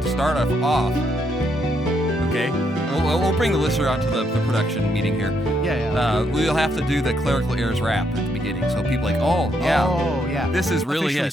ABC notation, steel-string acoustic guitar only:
X:1
M:4/4
L:1/8
Q:1/4=133
K:Dmix
V:1 name="Steel-string acoustic guitar"
[B,,F,B,DF] [B,DF] [F,B,DF] [B,DF] [B,,F,B,DF] [B,DF] [F,B,DF] [B,DF] | [E,B,DG] [B,DG] [E,B,DG] [B,DG] [E,B,DG] [B,DG] [E,B,DG] [B,DG] | [A,,E,A,CE] [A,CE] [E,A,CE] [A,CE] [A,,E,A,CE] [A,CE] [E,A,CE] [A,CE] | [D,A,DF] [A,DF] [D,A,DF] [A,DF] [D,A,DF] [A,DF] [D,A,DF] [A,DF] |
[B,,F,B,DF] [B,DF] [F,B,DF] [B,DF] [B,,F,B,DF] [B,DF] [F,B,DF] [B,DF] | [E,B,DG] [B,DG] [E,B,DG] [B,DG] [E,B,DG] [B,DG] [E,B,DG] [B,DG] |]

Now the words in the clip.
to start off off. Okay. We'll, we'll bring the listener onto the, the production meeting here. Yeah, yeah. okay, uh, okay. We'll have to do the clerical errors rap at the beginning, so people like, oh yeah, Oh yeah. This is really Officially it.